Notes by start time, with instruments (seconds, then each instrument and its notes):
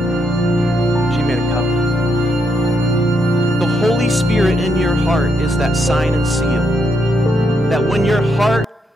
Already playing: double bass section A#1, analog synth pad A#2 D3 F3 C4 D4 F4, synth drone F3 C4, felt piano A3 F4, synth texture F6
0.95 felt piano A5
5.43 analog synth pad G4
5.87 felt piano C5
7.26 felt piano A3